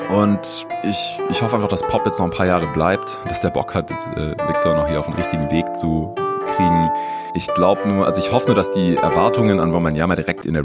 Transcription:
X:1
M:4/4
L:1/16
Q:1/4=93
K:Am
V:1 name="Lute"
E4 F3 G ^G3 A G3 F | E2 G2 F4 E3 D D2 E2 | [K:Ddor] F6 G2 A6 d2- | d3 c B3 A G4 z4 |]
V:2 name="Lute" clef=bass
[A,,E,C]8 [^G,,E,B,]8 | [A,,A,C]16 | [K:Ddor] [F,,A,D]8 [F,,A,D]8 | [G,,G,B,]8 [G,,G,B,]8 |]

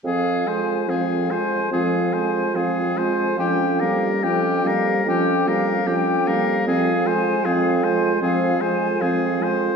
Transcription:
X:1
M:4/4
L:1/8
Q:1/4=73
K:Fm
V:1 name="Flute"
f a f a f a f a | g f g f g f g f | f a f a f a f a |]
V:2 name="Oboe"
A c A c A c A c | G B G B G B G B | A c A c A c A c |]
V:3 name="Clarinet"
C F C F C F C F | D B, D B, D B, D B, | C F C F C F C F |]
V:4 name="French horn" clef=bass
F, A, F, A, F, A, F, A, | F, G, F, G, F, G, F, G, | F, A, F, A, F, A, F, A, |]
V:5 name="Bassoon" clef=bass
F,,2 F,,2 F,,2 F,,2 | F,,2 F,,2 F,,2 F,,2 | F,,2 F,,2 F,,2 F,,2 |]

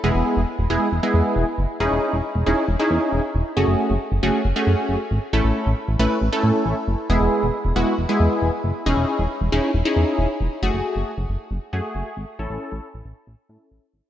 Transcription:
X:1
M:4/4
L:1/16
Q:1/4=136
K:F#dor
V:1 name="Analog polysynth"
[G,B,EG]3 z3 [G,B,EG]2 z [G,B,EG]4 z3 | [CDEG]3 z3 [CDEG]2 z [CDEG]4 z3 | [A,CFG]3 z3 [A,CFG]2 z [A,CFG]4 z3 | [A,CEA]3 z3 [A,CEB]2 z [A,CEA]4 z3 |
[G,B,EG]3 z3 [G,B,EF]2 z [G,B,EG]4 z3 | [CDEG]3 z3 [CDEG]2 z [CDEG]4 z3 | [A,FG]4 z6 [A,FG]3 z3 | [CEA]4 z6 [CEA]3 z3 |]
V:2 name="Analog synth bass" clef=bass
E,,, E,,, z E,,, z E,,, E,,, z E,,, z E,, z E,,, z F,,, z | E,,, E,,, z E,,, z E,,, E,,, z E,,, z E,, z E,,, z E,,, z | F,,, F,,, z F,,, z F,,, F,,, z F,,, z F,, z F,,, z G,,, z | A,,, A,,, z A,,, z A,,, A,,, z A,,, z A,, z A,,, z F,,, z |
E,,, E,,, z E,,, z E,,, E,,, z E,,, z E,, z E,,, z F,,, z | E,,, E,,, z E,,, z E,,, E,,, z E,,, z E,, z E,,, z E,,, z | F,,, F,,, z F,,, z F,,, F,,, z F,,, z F,, z F,,, z G,,, z | A,,, A,,, z A,,, z A,,, A,,, z A,,, z A,, z A,,, z G,,, z |]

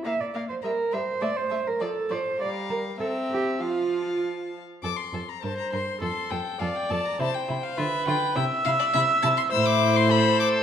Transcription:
X:1
M:2/4
L:1/16
Q:1/4=102
K:F
V:1 name="Violin"
b2 b2 b2 b2 | a2 a2 a2 a2 | b4 b4 | a6 z2 |
d' c'2 b a b c'2 | c'2 g2 f g a b | a g2 f e2 g2 | g2 f d e2 a c' |
[K:Am] e' d'2 c' b2 d'2 |]
V:2 name="Violin"
f2 f2 e2 e2 | e2 e2 d2 d2 | f4 e4 | f6 z2 |
A2 A2 B2 B2 | A2 A2 A2 A2 | E2 E2 F2 F2 | E2 E2 E2 E2 |
[K:Am] E4 A4 |]
V:3 name="Viola"
B,2 B,2 G,2 G,2 | A,2 A,2 F,2 F,2 | G,4 C4 | F,6 z2 |
z4 c4 | A4 d4 | c4 =B4 | e8 |
[K:Am] c8 |]
V:4 name="Cello" clef=bass
e d2 c B2 c2 | d c2 B A2 c2 | d2 B2 A2 G2 | F4 z4 |
F,,2 F,,2 G,,2 G,,2 | F,,2 F,,2 F,,2 F,,2 | C,2 C,2 D,2 D,2 | C,2 C,2 C,2 C,2 |
[K:Am] A,,8 |]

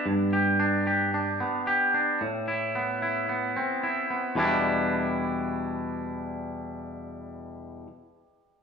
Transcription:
X:1
M:4/4
L:1/8
Q:1/4=111
K:Em
V:1 name="Clean electric guitar"
G,, G D G D B, G D | A,, E B, E B, C E B, | [E,,B,,E,G,DE]8- | [E,,B,,E,G,DE]8 |]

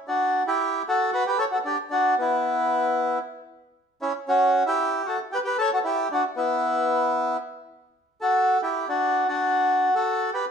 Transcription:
X:1
M:4/4
L:1/16
Q:1/4=114
K:D
V:1 name="Bandoneon"
[DF]3 [EG]3 [FA]2 [FB] [GB] [Ac] [FA] [DG]2 [DF]2 | [B,E]8 z6 [CE]2 | [CF]3 [EG]3 [FA]2 [GB] [GB] [Ac] [FA] [EG]2 [DF]2 | [B,E]8 z6 [FA]2- |
[FA] [EG]2 [DF]3 [DF]4- [DF] [FA]3 [GB]2 |]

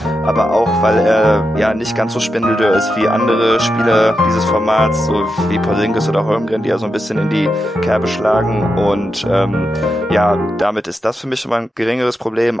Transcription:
X:1
M:4/4
L:1/8
Q:"Swing" 1/4=203
K:Eb
V:1 name="Grand piano"
[Bb] [dd'] [cc'] [Bb] [Aa] [Gg] [Ff] [Aa] | [Bb]6- [Bb] z | [ee'] [gg'] [ff'] [ee'] [dd'] [cc'] [dd'] [ee'] | [dd'] [ff'] [ee'] [dd'] [cc'] [Bb] [cc'] [Bb] |
[cc'] [Bb] (3b c' b [=A=a] [Gg] [Ff] [Bb] | [Gg]6- [Gg] z | B d c B =A G F G | A6- A z |
B d c B A G F z |]
V:2 name="Grand piano" clef=bass
E,,2 [G,B,E]2 F,,2 [F,B,D]2 | E,,2 [G,B,E]2 B,,2 [G,B,E]2 | A,,2 [A,CE]2 =A,,2 [^F,CE]2 | B,,2 [F,CA]2 F,,2 [F,DA]2 |
E,,2 [G,EG]2 [F,,F,CE]2 [B,,A,CD]2 | E,2 [G,B,E]2 B,,2 [G,B,E]2 | E,2 [G,E]2 F,,2 [F,CE]2 | [B,,,B,,]2 [F,,,F,,]2 [F,B,D]2 [B,,,B,,]2 |
E,,2 [G,B,E]2 F,,2 [F,B,D]2 |]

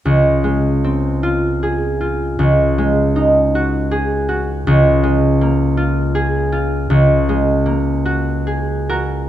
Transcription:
X:1
M:3/4
L:1/8
Q:1/4=79
K:Db
V:1 name="Harp"
D,, A, C F A F | D,, A, E G A G | D,, A, B, F A F | D,, A, B, G A [GB] |]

